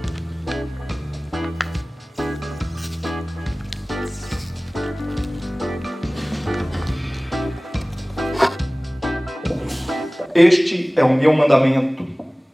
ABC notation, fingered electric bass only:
X:1
M:4/4
L:1/16
Q:"Swing 16ths" 1/4=70
K:C
V:1 name="Fingered electric bass" clef=bass
E,,2 C,,2 D,,2 E,,2 z2 D,,2 E,,4 | G,,,2 G,,,2 F,,,2 G,,,2 G,,,2 F,,, z D,,2 G,,,2 | C,,2 B,,, z G,,,3 z C,,2 B,,, z C,,2 z2 |]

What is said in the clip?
Este é o meu mandamento.